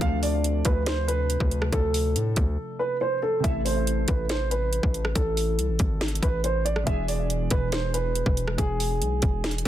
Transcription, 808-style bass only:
0.01 0.63 D2 loud
0.65 1.37 D2 loud
1.40 1.71 D2 loud
1.73 2.17 D2 loud
2.15 2.36 A2 loud
2.37 2.57 D2 loud
3.44 4.06 A1 loud
4.08 4.80 A1 loud
4.83 5.14 A1 loud
5.16 5.60 A1 loud
5.58 5.71 C2 loud
5.69 5.79 A1 loud
5.80 6.21 G#1 loud
6.23 6.84 A1 loud
6.87 7.49 E1 loud
7.51 8.23 E1 loud
8.26 8.57 E1 loud
8.58 9.03 E1 loud
9.01 9.21 B1 loud
9.23 9.64 E1 loud

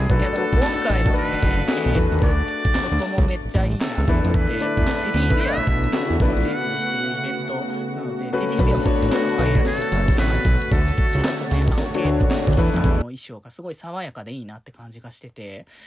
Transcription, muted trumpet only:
0.00 0.13 G#4 medium
0.11 1.17 A4 loud
1.17 1.92 B4 loud
2.23 3.25 D5 loud
3.83 4.36 A4 medium
4.35 5.43 B4 medium
5.41 6.21 E5 loud
6.48 7.49 F#5 loud
9.13 9.62 F#4 medium
9.66 10.15 A4 loud
10.19 10.68 B4 loud
10.72 11.48 A4 loud

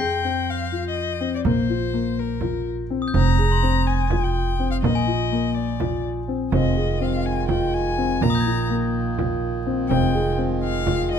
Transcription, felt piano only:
0.00 0.20 G#4 medium
0.24 0.64 C4 medium
0.72 1.12 F4 medium
1.21 1.41 C4 medium
1.45 1.65 A#3 medium
1.70 1.89 F4 medium
1.93 2.33 A#3 medium
2.42 2.82 F4 medium
2.90 3.10 C4 medium
3.14 3.34 C4 medium
3.39 3.58 G#4 medium
3.63 4.02 C4 medium
4.11 4.51 F4 medium
4.59 4.79 C4 medium
4.83 5.03 A#3 medium
5.07 5.27 F4 medium
5.32 5.71 A#3 medium
5.80 6.20 F4 medium
6.28 6.48 C4 medium
6.53 6.72 C4 medium
6.77 6.96 G#4 medium
7.00 7.40 C4 medium
7.49 7.89 F4 medium
7.98 8.17 C4 medium
8.22 8.42 A#3 medium
8.46 8.66 F4 medium
8.70 9.09 A#3 medium
9.18 9.57 F4 medium
9.66 9.86 C4 medium
9.90 10.10 C4 medium
10.14 10.34 G#4 medium
10.38 10.78 C4 medium
10.86 11.19 F4 medium

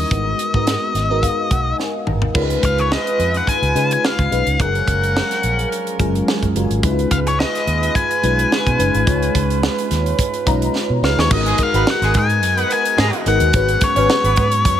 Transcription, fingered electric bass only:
0.11 0.32 G#1 medium
0.54 0.75 G#2 medium
0.94 1.27 G#1 medium
1.51 1.72 B1 medium
2.07 2.28 G#1 medium
2.35 2.56 C#2 medium
2.63 2.95 C#2 medium
3.19 3.40 F2 medium
3.62 3.72 C#2 medium
3.75 3.96 C#3 medium
4.19 4.28 C#2 medium
4.32 4.43 B1 medium
4.46 4.56 C#2 medium
4.60 4.80 F#1 medium
4.88 5.20 F#1 loud
5.43 5.64 A#1 medium
5.99 6.20 F#1 medium
6.42 6.52 F#2 medium
6.55 6.66 F#1 medium
6.70 6.80 G#1 medium
6.83 7.04 C#2 loud
7.11 7.43 C#2 medium
7.67 7.88 D#2 medium
8.23 8.44 B1 medium
8.66 8.76 B2 medium
8.79 8.90 F#1 medium
8.95 9.04 G#1 medium
9.07 9.28 C#2 loud
9.35 9.67 C#2 medium
9.91 10.12 D#2 medium
10.46 10.67 B1 loud
10.90 10.99 B2 medium
11.02 11.14 C#2 medium
11.17 11.27 D#2 medium
11.31 11.52 G#1 loud
11.74 11.83 G#1 medium
12.02 12.11 G#1 medium
12.15 12.42 G#2 loud
12.42 12.63 F#2 loud
12.98 13.10 G#2 loud
13.26 13.37 G#1 medium
13.40 13.50 D#2 medium
13.54 13.75 G#1 loud
13.96 14.06 G#1 medium
14.24 14.34 G#1 loud
14.37 14.65 G#2 loud
14.65 14.80 F#2 loud

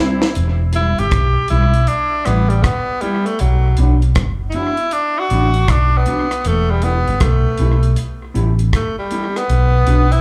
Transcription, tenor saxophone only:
0.75 1.01 E4 loud
0.99 1.49 G4 loud
1.50 1.90 E4 loud
1.88 2.27 D4 loud
2.26 2.51 B3 medium
2.49 2.64 G3 medium
2.63 3.03 B3 medium
3.01 3.27 G3 medium
3.26 3.41 A3 medium
3.40 3.78 F#3 medium
4.49 4.57 D#4 medium
4.55 4.94 E4 loud
4.93 5.20 D4 loud
5.19 5.73 F#4 loud
5.71 5.99 D4 loud
5.97 6.48 B3 loud
6.47 6.72 A3 medium
6.71 6.85 G3 medium
6.84 7.24 B3 loud
7.22 7.98 A3 medium
8.75 8.97 A3 medium
8.99 9.38 G3 medium
9.37 10.14 B3 loud
10.12 10.21 E4 loud

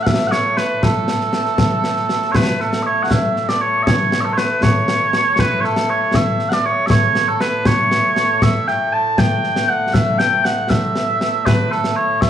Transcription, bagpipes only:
0.00 12.29 A2 medium
0.00 12.29 A3 medium
0.00 0.06 F#5 loud
0.06 0.27 E5 loud
0.27 0.31 F#5 loud
0.31 0.57 C#5 loud
0.57 0.83 B4 medium
0.83 2.31 A4 medium
2.31 2.60 B4 medium
2.31 2.35 C#5 medium
2.60 2.83 A4 medium
2.83 3.03 C#5 medium
2.83 2.86 E5 medium
3.03 3.11 F#5 medium
3.11 3.49 E5 medium
3.49 3.61 D5 medium
3.61 3.83 C#5 medium
3.83 4.21 C#5 loud
3.83 3.87 E5 loud
4.21 4.33 A4 medium
4.21 4.25 E5 medium
4.33 4.37 C#5 medium
4.37 4.62 B4 medium
4.62 5.40 C#5 loud
5.40 5.60 B4 loud
5.60 5.65 C#5 medium
5.65 5.90 A4 medium
5.90 6.15 C#5 medium
6.15 6.49 E5 medium
6.49 6.66 D5 medium
6.49 6.53 F#5 medium
6.66 6.86 C#5 medium
6.86 6.90 E5 loud
6.90 7.28 C#5 loud
7.28 7.41 A4 medium
7.41 7.66 B4 medium
7.66 8.43 C#5 loud
8.43 8.68 E5 loud
8.68 8.93 G5 loud
8.93 9.18 A5 loud
9.18 9.69 G5 loud
9.69 9.94 F#5 loud
9.94 10.18 E5 loud
10.18 10.44 G5 loud
10.44 10.70 F#5 loud
10.70 11.46 E5 loud
11.46 11.71 B4 medium
11.71 11.96 A4 medium
11.96 12.21 C#5 medium
12.21 12.29 E5 loud

